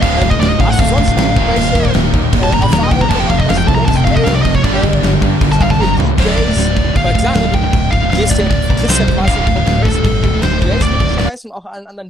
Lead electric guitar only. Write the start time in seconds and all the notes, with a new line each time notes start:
0.01 F5
0.30 D#5
0.40 D5
0.50 D#5
0.61 F5
0.70 F#5
0.80 F5
2.43 A5
2.54 A#5
2.64 B5
2.73 A#5
2.83 D#5
2.92 G5
3.01 A#5
3.09 A5
3.20 G5
3.30 F5
3.38 D#5
3.49 F5
3.57 G5
3.67 A5
3.75 A#5
3.85 A5
3.95 G5
4.05 F5
4.14 D#5
4.24 F5
4.34 D5
4.42 D#5
4.55 C#5
4.64 D5
4.73 G4
5.52 A5
5.62 F5
5.71 A5
5.81 A#5
6.20 D5
6.96 F5
7.54 G5
7.91 F5
8.10 F5
8.30 D5
8.47 D5
8.89 C5
9.25 F5
9.82 A4
10.43 C5
10.82 D5
11.00 D5
11.18 D5